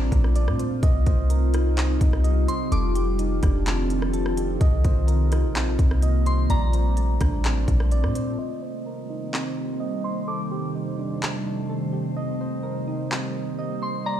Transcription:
Already playing: A1 A3 C4 D4 F4 C5 D5
0.12 A#1, kick, closed hi-hat
0.24 cross-stick
0.36 D5, closed hi-hat
0.47 A#2, cross-stick
0.59 C5, closed hi-hat
0.83 C2 C3 G3 D#4 D#5, kick, closed hi-hat
1.06 C2 C5, kick, closed hi-hat
1.30 A#4, closed hi-hat
1.54 D#4, cross-stick, closed hi-hat
1.77 C4, clap, closed hi-hat
2.01 C2, kick, closed hi-hat
2.13 cross-stick
2.24 D#5, closed hi-hat
2.48 C5 C6, closed hi-hat
2.72 F1 D#3 F3 C4 G4 A4 D6, closed hi-hat
2.95 G4, closed hi-hat
3.19 D#4, closed hi-hat
3.43 F1 D4, kick, cross-stick, closed hi-hat
3.66 A3, clap, closed hi-hat
3.90 closed hi-hat
4.02 cross-stick
4.14 A4, closed hi-hat
4.26 cross-stick
4.37 G4, closed hi-hat
4.61 C2 C3 G3 A#3 D#5, kick, closed hi-hat
4.84 C2 C5, kick, closed hi-hat
5.07 A#4, closed hi-hat
5.32 D#4, cross-stick, closed hi-hat
5.44 A#1
5.55 C4, clap, closed hi-hat
5.79 C2, kick, closed hi-hat
5.91 cross-stick
6.02 D#5, closed hi-hat
6.26 C5 C6, closed hi-hat
6.50 A#1 A3 C4 D5 A#5, closed hi-hat
6.73 C5, closed hi-hat
6.97 A3, closed hi-hat
7.20 A1 D4, kick, cross-stick, closed hi-hat
7.44 C4, clap, closed hi-hat
7.68 A#1, kick, closed hi-hat
7.80 cross-stick
7.91 D5, closed hi-hat
8.03 A#2, cross-stick
8.15 C5, closed hi-hat
8.39 C3 D#3 G3 A#3 C5 D#5
8.63 C5
8.86 A#4
9.10 D#4
9.33 C4, clap
9.80 D#5
10.04 C5 C6
10.28 F2 A3 A4 D6
10.51 G4
10.75 D#4
10.99 D4
11.22 A3, clap
11.70 A4
11.93 G4
12.16 G3 A#3 D#5
12.41 C5
12.63 A#4
12.88 D#4
13.11 C4, clap
13.59 D#5
13.82 C5 C6
14.06 D5 A#5

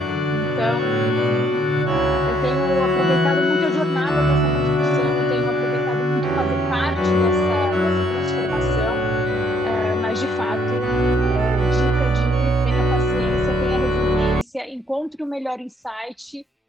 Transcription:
Already playing: D4 F#4 D5
0.05 D3
0.42 B2
0.78 A2 C#5
1.14 B2 D5
1.51 D3
1.86 C#2 C#3 E4 F#4 C#5
2.22 D3
2.58 F#3
2.95 E3 F#5
3.33 F#3
3.68 E3
4.05 D2 D3 D4 F#4 E5
4.42 B2
4.77 C#3 D5
5.14 B2
5.50 C#3
5.86 D3
6.21 E2 E3 C#4 G4
6.59 E2
6.95 F#2 F#3 D4 F#4 B4
7.32 F#2 D5
7.71 F#2 F#3 E4 F#4 C#5
8.08 C#3
8.47 B1 B2 D4 F#4 C#5
8.86 A2
9.25 G2 B4
9.65 F#2
10.04 G2
10.42 A2
10.80 B1 B2 B3 D4 F#4
11.20 G4
11.38 A4
11.57 D4 F#4 B4
11.93 D5
12.32 C#5
12.69 D4 F#4 B4
13.05 D1 D2 F#3 D4
14.16 A4
14.34 C#5

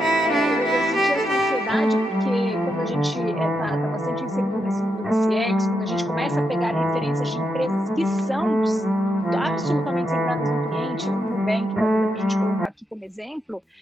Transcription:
Already playing: A3 C4
0.02 E3 E4 G4
0.33 D4
0.65 E4
0.96 G4
1.17 A4
1.28 G4
1.70 A3
2.11 G3
2.53 F3
2.74 E3
2.95 D3
3.16 F3
3.37 E3
3.70 D3
4.00 E3
4.32 G3
4.52 A3
4.63 G3
5.05 A3
5.47 G3
5.89 F3
6.10 E3
6.31 D3
6.52 F3
6.73 E3
7.05 D3
7.36 E3
7.67 G3
7.88 A3
7.99 G3
8.41 A3
8.83 G3
9.24 F3
9.45 E3
9.67 D3
9.88 F3
10.08 E3
10.41 D3
10.72 E3
11.03 G3
11.24 A3
11.34 G3
11.76 A3
12.19 G3
12.60 F3

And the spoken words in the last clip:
É, eu, eu, senti essa ansiedade porque quando a gente está é, tá, tá bastante inserido nesse mundo de CX, quando a gente começa a pegar referências de empresas que são absolutamente centradas no cliente, um Nubank da vida para a gente colocar aqui como exemplo,